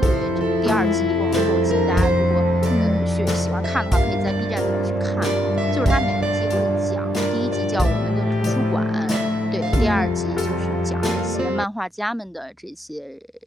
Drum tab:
HH |x-x-x-|x-x-x-|x-x-x-|x-x-x-|
SD |----o-|----o-|----o-|----o-|
BD |o-----|o-----|o-----|o-----|

HH |x-x-x-|x-x-x-|
SD |----o-|----o-|
BD |o-----|o-----|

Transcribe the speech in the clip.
对，这是第二集，一共有六集。大家如果呃学喜欢看的话，可以在 B 站上面去看。就是他每一集会讲，第一集叫我们的图书馆。对，第二集就是讲这些漫画家们的这些